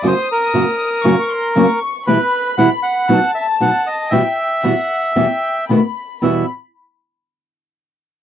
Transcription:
0.02 F#2 C#3 F#3 A#3 C#4 F#4 D#6
0.07 C5
0.32 A#4
0.54 F#2 C#3 F#3 A#3 C#4 F#4
1.04 F#2 C#3 F#3 A#3 C#4 F#4 C#6
1.31 C6
1.55 F#2 C#3 F#3 A#3 C#4 F#4 C#6
2.07 B2 E3 G3 B3 E4 B4 B5
2.58 B2 E3 G3 B3 E4 F#5
2.83 F#5
3.09 B2 F#3 B3 D#4 F#4 A5
3.35 E5
3.60 B2 F#3 B3 D#4 F#4 F#5
3.87 D#5
4.11 E2 B2 E3 G3 B3 F#4 E5 G5
4.63 E2 B2 E3 G3 B3 F#4 F#5
5.13 E2 B2 E3 G3 B3 G5
5.17 F#4
5.69 B2 D#3 A3 B3 F#4 B5
6.21 E2 B2 E3 G3 B3 F#4 E5 B5

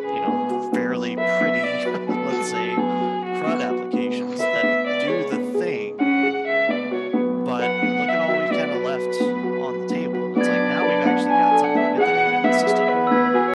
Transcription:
Already playing: G#4
0.05 C#2 G#4
0.27 B3
0.50 F#4
0.72 B1 B3
1.18 F#2 B4 E5
1.40 B3
1.64 B1 D5
1.85 F#4 B4
2.08 B3 A4
2.31 B1 F#4
2.77 F#2 B3 G#4
3.00 F#4
3.24 B1 F#4
3.47 B3
3.70 F#4
3.93 C#2 B3
4.40 G#1 B4 E5
4.63 B3
4.86 C#2 D5
5.08 G#4 C#5
5.31 B3 B4
5.54 C#2 G#4
6.00 G#1 C#4 F#5
6.23 G#4
6.46 C#2 E5
6.68 B3 D5
6.91 F#4 C#5
7.13 B1 B3
7.59 F#2 B4 F#5
7.82 B3
8.05 B1 E5
8.28 F#4
8.50 B3 D5
8.73 B1 F#4 B4
9.20 F#2 B3
9.43 F#4
9.67 B1
9.90 B3
10.13 F#4 B4
10.36 B1 B3 D4 D5
10.41 G#6
10.46 B6
10.82 F#2 B4
11.05 B3 F#5
11.29 B1 G#5
11.51 A4
11.64 F#5
11.75 B3 E5
11.97 E2 B3 G#4 F#5
12.43 B1 B3 E5
12.66 G#4
12.89 E2 B4
13.07 B3 E6
13.12 G#6
13.17 B6
13.34 F#4 G#4
13.49 C#5

